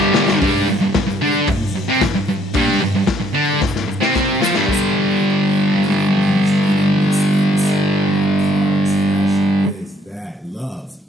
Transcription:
0.00 0.12 G2 loud
0.00 0.14 D3 loud
0.00 0.15 G3 loud
0.00 1.22 A#3 medium
0.00 0.41 G4 loud
0.14 0.39 G2 medium
0.14 0.40 D3 medium
0.14 0.40 G3 medium
0.14 snare loud
0.28 snare loud
0.42 0.67 G2 medium
0.42 0.68 G3 loud
0.42 kick loud
0.42 open hi-hat medium
0.70 0.80 G2 medium
0.81 0.94 G2 medium
0.94 1.06 G2 medium
0.94 kick loud
0.94 snare loud
0.94 open hi-hat medium
1.07 1.20 G2 medium
1.21 1.47 D3 medium
1.21 1.47 D4 medium
1.47 1.70 G2 medium
1.47 kick loud
1.47 open hi-hat medium
1.75 1.88 G2 medium
1.88 2.00 C3 medium
1.88 2.01 C4 medium
2.01 2.13 G2 medium
2.01 kick loud
2.01 snare loud
2.01 open hi-hat medium
2.14 2.27 G2 medium
2.28 2.49 G2 medium
2.54 2.80 G2 medium
2.54 2.81 G3 loud
2.54 kick loud
2.54 open hi-hat medium
2.82 2.95 G2 medium
2.96 3.06 G2 medium
3.07 3.19 G2 medium
3.07 kick loud
3.07 snare loud
3.07 open hi-hat medium
3.20 3.34 G2 medium
3.34 3.60 D3 medium
3.34 3.61 D4 medium
3.61 3.83 G2 medium
3.61 kick loud
3.61 snare medium
3.76 snare medium
3.88 4.01 G2 medium
4.00 4.12 C3 medium
4.00 4.14 C4 medium
4.00 snare medium
4.13 4.40 C3 medium
4.13 4.41 C4 medium
4.13 kick loud
4.13 snare medium
4.41 4.54 F3 medium
4.41 4.54 F4 medium
4.41 snare loud
4.54 4.65 G2 medium
4.54 4.68 G3 medium
4.54 snare medium
4.66 9.64 G2 medium
4.66 9.66 D3 medium
4.66 kick medium
4.71 9.68 G3 loud

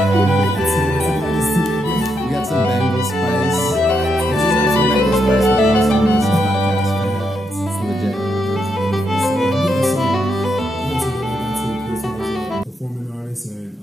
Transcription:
0.00 0.51 G2 medium
0.00 0.26 B4 medium
0.00 0.59 B4 loud
0.13 0.29 F#5 medium
0.27 0.57 B4 medium
0.27 0.45 G5 loud
0.43 0.57 B5 loud
0.57 1.14 E2 medium
0.57 1.20 G4 medium
0.57 0.89 B4 medium
0.57 1.02 A5 loud
0.90 1.21 B4 medium
1.00 1.21 G5 medium
1.21 1.78 D2 medium
1.21 1.53 G4 medium
1.21 2.15 A4 medium
1.21 1.83 A5 medium
1.54 1.85 G4 medium
1.85 2.41 D2 medium
1.85 2.16 F#4 medium
1.85 2.01 B5 medium
2.02 2.08 A5 medium
2.16 2.48 F#4 medium
2.16 2.23 G5 medium
2.34 2.48 F#5 medium
2.48 3.14 G2 medium
2.48 2.66 G4 medium
2.48 3.08 B4 medium
2.48 2.66 E5 loud
2.65 2.82 B4 medium
2.65 2.79 F#5 medium
2.80 2.99 G4 medium
2.80 2.86 G5 medium
2.96 3.12 B4 medium
2.96 3.11 B5 medium
3.12 3.73 F#2 medium
3.12 3.76 A4 medium
3.12 3.29 F#5 medium
3.12 3.55 A5 loud
3.28 3.44 D5 medium
3.43 3.60 F#5 medium
3.53 3.73 B5 loud
3.58 3.73 D5 medium
3.73 4.37 E2 medium
3.73 4.38 G4 medium
3.73 3.91 E5 loud
3.73 3.91 E5 medium
3.89 4.06 C5 medium
3.89 4.05 F#5 loud
4.03 4.21 E5 medium
4.03 4.21 G5 loud
4.19 4.34 C5 medium
4.19 4.33 B5 loud
4.34 4.99 D2 medium
4.34 4.99 F#4 medium
4.34 4.52 D5 medium
4.34 4.77 A5 loud
4.51 4.68 B4 medium
4.66 4.83 D5 medium
4.76 4.94 B5 loud
4.82 4.96 B4 medium
4.95 5.58 C2 medium
4.95 6.22 A4 loud
4.95 5.02 B4 loud
4.95 5.14 C5 medium
5.12 5.29 A4 medium
5.12 5.18 C5 loud
5.27 5.45 C5 medium
5.27 5.42 D5 loud
5.43 5.58 A4 medium
5.43 5.60 F#5 loud
5.58 6.24 D2 medium
5.58 5.75 D5 medium
5.58 5.74 E5 loud
5.74 5.91 C5 medium
5.74 5.81 F#5 loud
5.89 6.07 D5 medium
5.89 5.97 G5 loud
6.06 6.20 C5 medium
6.06 6.24 F#5 medium
6.21 7.31 G2 medium
6.21 7.18 B4 medium
6.21 6.39 D5 medium
6.21 7.20 G5 loud
6.37 6.56 B4 medium
6.54 6.72 D5 medium
6.71 6.86 B4 medium
6.87 7.05 D5 medium
7.04 7.21 B4 medium
7.20 7.37 D5 medium
7.35 7.51 B4 medium
7.51 8.07 G2 medium
7.51 7.68 D4 medium
7.67 7.83 E4 medium
7.82 8.13 B3 soft
7.82 8.15 F#4 medium
7.82 8.14 D5 soft
8.13 8.69 G2 medium
8.13 8.44 A3 soft
8.13 8.57 G4 medium
8.13 8.45 C#5 soft
8.45 8.75 A3 soft
8.45 8.76 C#5 soft
8.56 8.78 A4 medium
8.76 9.30 G2 medium
8.76 8.92 B4 medium
8.93 8.99 G4 medium
9.07 9.66 C4 medium
9.07 9.25 A4 medium
9.07 9.67 D5 medium
9.23 9.37 C5 medium
9.38 9.91 G2 medium
9.38 9.52 B4 medium
9.54 9.69 D5 medium
9.67 9.96 C4 medium
9.67 9.84 C5 medium
9.67 9.97 D5 medium
9.83 9.97 G4 medium
9.97 10.61 G2 medium
9.97 10.55 B3 medium
9.97 10.15 E4 medium
9.97 10.60 D5 medium
10.14 10.30 F#4 medium
10.29 10.45 G4 medium
10.44 10.60 B4 medium
10.58 11.22 E2 medium
10.58 10.66 B3 medium
10.58 11.03 A4 medium
10.58 10.92 E5 medium
10.90 10.98 C4 soft
10.90 11.21 F#5 medium
11.02 11.23 G4 medium
11.22 12.28 D2 medium
11.22 11.85 D4 medium
11.22 11.87 A4 medium
11.22 11.88 G5 soft
11.86 11.95 F#4 medium
11.86 12.30 A5 soft
12.04 12.10 F#4 medium
12.19 12.27 E4 soft
12.19 12.37 G4 medium
12.35 12.50 F#4 medium
12.50 12.63 G2 medium
12.50 12.63 G3 medium
12.50 12.57 E4 medium
12.50 12.63 E5 soft

